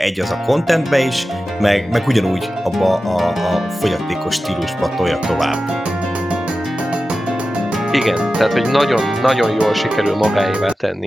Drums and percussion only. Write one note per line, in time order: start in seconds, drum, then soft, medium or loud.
5.23 pandeiro medium
5.40 pandeiro soft
5.53 pandeiro medium
5.68 pandeiro soft
5.86 pandeiro medium
6.02 pandeiro soft
6.15 pandeiro medium
6.30 pandeiro medium
6.48 pandeiro medium
6.64 pandeiro soft
6.78 pandeiro medium
6.93 pandeiro medium
7.10 pandeiro medium
7.26 pandeiro soft
7.39 pandeiro medium
7.55 pandeiro soft
7.72 pandeiro medium
7.88 pandeiro soft
8.01 pandeiro medium
8.16 pandeiro medium
8.34 pandeiro medium
8.51 pandeiro soft
8.65 pandeiro medium
8.80 pandeiro soft
8.97 pandeiro medium
9.13 pandeiro soft
9.28 pandeiro medium
9.43 pandeiro medium
9.60 pandeiro medium
9.77 pandeiro soft
9.91 pandeiro medium
10.06 pandeiro soft
10.23 pandeiro medium
10.40 pandeiro soft
10.54 pandeiro medium
10.69 pandeiro medium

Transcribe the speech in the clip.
egy az a contentbe is, meg, meg ugyanúgy abba a, a fogyatékos stílusba tolja tovább. Igen, tehát hogy nagyon-nagyon jól sikerül magáévá tenni,